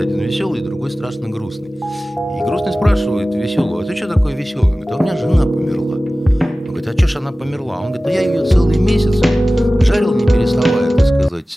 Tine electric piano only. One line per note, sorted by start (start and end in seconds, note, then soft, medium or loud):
0.00 2.45 C#3 medium
0.00 2.46 G#3 medium
0.00 2.47 D#4 medium
0.00 2.48 F4 medium
0.00 2.14 A#4 medium
0.00 2.15 B4 medium
1.82 2.14 G#5 medium
2.17 2.38 B4 soft
2.17 2.39 F5 medium
2.17 2.38 G#5 medium
2.40 2.73 G#4 medium
2.40 2.73 F5 medium
2.51 2.73 D#5 medium
2.74 3.08 D#5 medium
2.81 5.27 G#3 medium
2.81 4.58 D#4 medium
2.88 4.60 F#4 medium
2.88 4.62 B4 medium
4.87 4.98 G#4 soft
4.87 4.98 F5 medium
4.99 5.21 F#4 medium
4.99 5.21 D#5 medium
5.22 5.35 D#4 medium
5.22 5.55 B4 medium
5.30 8.10 C#3 medium
5.30 8.11 G#3 medium
5.30 7.41 B3 medium
5.36 7.42 D#4 medium
5.36 7.43 F4 medium
5.36 7.44 A#4 medium
7.82 8.03 D#5 soft
8.05 8.16 F4 medium
8.05 8.16 C#5 medium
8.17 8.39 C#4 soft
8.17 8.39 A#4 medium
8.41 8.52 B3 soft
8.41 8.73 G#4 medium
8.52 8.85 F#3 medium
8.52 9.23 B3 soft
8.52 9.54 F#4 medium
8.52 9.54 A#4 medium
8.87 9.20 G#3 medium
8.87 9.23 G#4 medium
9.22 9.56 B3 medium
9.22 9.58 B4 medium
9.57 9.91 A#3 medium
9.57 9.93 A#4 medium
9.93 10.10 G#3 medium
9.93 10.09 G#4 medium
10.28 10.62 B3 medium
10.28 10.62 B4 medium
10.63 10.97 B3 medium
10.63 10.99 B4 medium
10.98 11.28 C#4 medium
10.98 11.28 C#5 medium